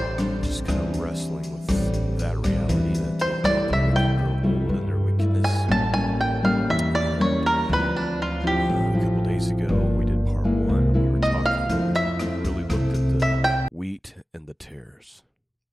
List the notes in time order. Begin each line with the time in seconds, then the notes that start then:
Already playing: A1 A2 C5
0.18 G3 C4 D4, cross-stick, closed hi-hat
0.43 kick, closed hi-hat
0.68 E2 E3 G3 C4 D4, kick, cross-stick, closed hi-hat
0.94 closed hi-hat
1.19 closed hi-hat
1.43 closed hi-hat
1.68 A1 A2 G3 C4 D4, kick, cross-stick, closed hi-hat
1.94 closed hi-hat
2.19 closed hi-hat
2.43 G3 C4 D4, kick, cross-stick, closed hi-hat
2.68 E2 E3, kick, closed hi-hat
2.95 closed hi-hat
3.19 C5, closed hi-hat
3.43 G3 A3 E4 D5, kick, cross-stick, closed hi-hat
3.67 C2 C3
3.73 E5
3.92 G3 A3 E4
3.96 G5
4.43 G3 A3 E4
4.68 G2
5.19 G3 A3 E4
5.44 G#5
5.68 A1 A2 G3 A#3 C#4 A5
5.93 G3 A#3 C#4 G#5
6.21 G5
6.42 G3 A#3 C#4 F5
6.68 E2 E3 E5
6.95 D5
7.19 G3 A#3 C#4 C#5
7.46 A#4
7.69 D2 D3 F3 C4 E4
7.73 B4
7.97 D4
8.22 F4
8.43 F3 C4 E4 G4
8.69 A1 A2
8.94 F3 C4 E4
9.69 G1 G2 F3 A#3 D4
10.44 G#3 A#3 E4
10.68 C2 C3
10.94 G#3 A#3 E4
11.23 D#5
11.46 F5
11.69 F2 F3 A3 C4 E4, kick, closed hi-hat
11.95 E5, closed hi-hat
12.19 A3 C4 E4, cross-stick, closed hi-hat
12.45 kick, closed hi-hat
12.70 C2 C3 A3 C4 E4, kick, cross-stick, closed hi-hat
12.94 closed hi-hat
13.20 E5, closed hi-hat
13.44 G5, closed hi-hat